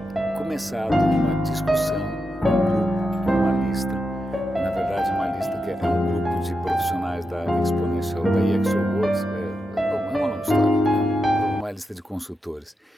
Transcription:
grand piano
Already playing: G1 G3 A#3 E4 A#4 C5 D5
0.16 E5
0.89 G#1 F3 C4 F4 F5
1.67 D#5
2.42 A#1 G3 C#4 C#5
2.46 F4
3.26 C2 G3 C4 E4 C5
4.33 C#5
4.55 E5
4.77 F5
4.97 G5
5.21 F5
5.40 E5
5.81 F2 G#3 C4 F4 F5
6.25 G#5
6.67 G5
7.46 F2 G#3 C4 F4 F5
8.24 G2 A#3 E4 A#4
8.66 C5
9.03 D5
9.77 E5
10.15 D5
10.48 G#2 G#3 C4 F4 F5
10.86 G#5
11.24 G5

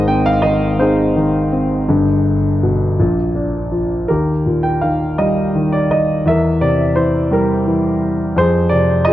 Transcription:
grand piano
Already playing: G#1 G#2 G#4 C5 D#5
0.07 C4 G5
0.26 F5
0.42 D#3 D#5
0.78 C4 D#4 G#4 C5
1.16 D#3
1.52 C4
1.89 G1 G2
2.63 B2
2.99 A#1 A#2
3.35 D4
3.72 F3
4.08 D#2 G4 A#4
4.46 A#2
4.63 G5
4.81 D#3 F5
5.18 G3 D#5
5.55 D#3
5.72 D5
5.91 D#5
6.25 E2 A#4 E5
6.61 C3 D5
6.96 E3 C5
7.31 G3 A#4
7.67 E3
8.36 F2 G#4 C5
8.69 C3 D5
9.05 F3 G#4 D#5

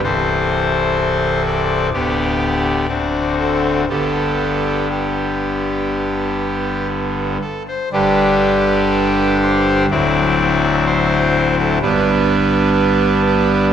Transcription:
pipe organ
0.03 C1 C2 E3 C4 A4 C5
1.46 D5
1.93 D1 D2 D3 B3 G4 D5
2.88 D1 D2 D3 C4 F#4
3.39 A4
3.89 G1 G2 D3 B3 G4 A4
4.89 G4
7.41 A4
7.68 C5
7.92 G1 G2 D3 D4 G4 B4
9.42 C5
9.90 D1 D2 F#3 C4 E4 D5
10.85 C5
11.59 A4
11.82 G1 G2 G3 B3 D4 B4
13.26 B4

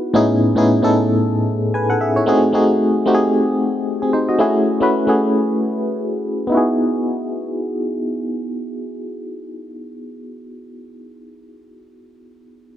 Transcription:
fm electric piano
Already playing: B3 D#4 E4 F#4 G#4 B4
0.14 A2 B3 C#4 D#4 E4 G#4
0.55 A2 B3 C#4 D#4 E4 G#4
0.82 A2 B3 C#4 D#4 E4 A4
1.74 B4 G#5
1.90 A4 F#5
2.01 G#4 E5
2.16 E4 C#5
2.26 A3 C4 D#4 F#4 G#4
2.53 A3 C4 D#4 F#4 G#4
3.06 A3 C4 D#4 F#4 G4
3.15 G#4
4.02 C4 G#4
4.13 D#4 C5
4.29 F#4 D#5
4.38 A3 C#4 E4 F#4 G#4
4.80 A3 C#4 E4 F#4 B4
5.07 A3 C#4 E4 F#4 G#4
6.47 B3 D#4
6.52 E4 F#4
6.57 G#4

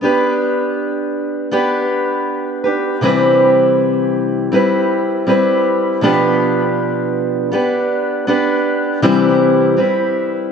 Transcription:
steel-string acoustic guitar
0.01 B3 D4 G4 B4
1.51 B3 D4 G4 B4
2.64 D4 G4 B4
3.01 C3 E3 G3 C4 E4 B4
4.52 G3 C4 E4 B4
5.27 G3 C4 E4 B4
6.01 B2 F3 B3 D4 G4 B4
7.52 B3 D4 G4 B4
8.27 B3 D4 G4 B4
9.02 C3 E3 G3 C4 E4 B4
9.77 G3 C4 E4 B4

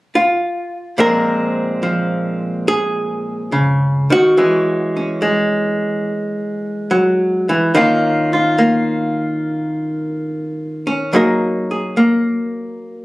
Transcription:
hollow-body jazz guitar
0.15 F4
0.98 A#2 F3 G#3 C4 A#4
1.83 F3
2.68 G#4
3.52 C#3
4.10 D#3 F#4
4.37 E3 G#3 C#4
4.97 C#4
5.22 G#3
6.91 F#3
7.49 E3
7.75 D#3 A#3 C#4 F4
8.33 F4
8.58 A#3
10.87 C#4
11.13 F#3 A#3 D#4 G#4 A#4
11.71 G#4
11.97 A#3

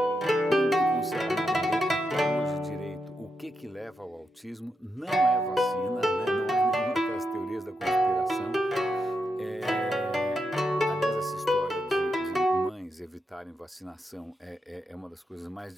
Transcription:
lute
Already playing: F#2 A3 D4 B4
0.21 G2 E3
0.26 D4 A4
0.52 G4
0.72 F#4
1.12 A2 E3
1.18 C#4 E4
1.30 F#4
1.37 E4
1.48 F#4
1.55 E4
1.63 F#4
1.72 E4
1.81 F#4
1.90 E4
2.11 D3 F#3
2.16 A3 D4
5.07 B2 F#3 D4
5.12 F#4
5.57 B4
6.03 A4
6.27 G4
6.49 F#4
6.73 D4
6.96 E4
7.81 A#2 F#3
7.85 C#4 F#4
8.30 E4
8.54 G4
8.71 A#2 F#3
8.75 C#4 F#4
9.62 B2 F#3
9.67 B3 E4
9.91 C#4
10.14 D4
10.36 E4
10.52 D3 F#3 A3
10.58 F#4
10.81 A4
11.02 C#5
11.47 B4
11.70 A4
11.91 G4
12.13 E4
12.35 F#4

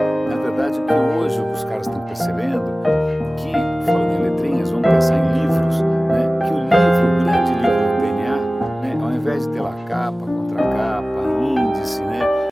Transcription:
grand piano
Already playing: G#2 D#3 C4 D#4 G#4 C5 D5 D#5
0.26 C4
0.58 D#4
0.88 A#2 A#4 D#5 G5
1.21 G3
1.54 G4
1.86 A#2
2.20 F3 F5
2.54 A#3 C5
2.85 D#2 A#4 D#5
3.20 A#2
3.54 D#3 F5
3.87 F3 A#4 F5
4.20 A#3
4.52 F3
4.84 E2 G4 C5 E5
5.17 C3
5.49 E3
5.79 G3
6.09 C4 E5
6.40 G3 G5
6.71 F2 G#4 C5 F5
7.02 C3
7.28 G#5
7.33 F3 G5
7.64 G#3 C5 F5
7.68 G#4
7.98 C4
8.29 G#3
8.61 A#2
8.93 D#3
9.27 A#3
9.59 A#2
9.92 F3
10.27 D4
10.58 C2 C3 G4 D#5
10.92 G3
11.24 D#4
11.56 G3 G5
12.21 D5

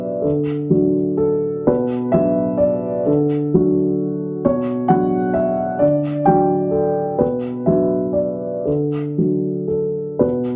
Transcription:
upright piano
Already playing: B2 F#3 D4 F#4 B4 D5 E5
0.22 D3 A4
0.70 F#3 D4 F#4
1.17 A4
1.67 B2 B4
2.12 F#3 D4 F#4 E5
2.58 D5
3.06 D3 A4
3.54 F#3 D4 F#4
4.45 B2 C#5
4.88 F#3 D4 F#4 F#5
5.34 E5
5.79 D3 D5
6.25 F#3 D4 F#4 G5
6.71 A4
7.19 B2 B4
7.66 F#3 D4 F#4 E5
8.13 D5
8.65 D3 A4
9.18 F#3 D4 F#4
9.68 A4
10.19 B2 B4

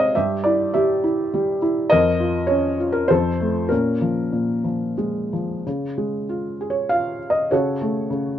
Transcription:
felt piano
Already playing: G#2 C3 G#3 C4 D#4 C#5 D#5 F5
0.15 G2 G4 E5
0.44 E4 D5
0.74 G3 G4 E5
1.04 E4
1.34 G3
1.62 E4
1.90 F2 A#4 D#5
2.20 F4
2.47 C#4 C#5
2.80 F4
2.93 A#4
3.08 F2 A4 C5
3.41 A3
3.69 A#2 C#4 A#4
4.01 F3
4.32 A#2
4.64 F3
4.98 G#3
5.33 F3
5.66 C#3
5.98 G#3
6.29 F4
6.61 G#4
6.70 C#5
6.90 F4 F5
7.30 D#5
7.51 C#3 F#4 A4 C#5
7.81 A3
8.10 C#3

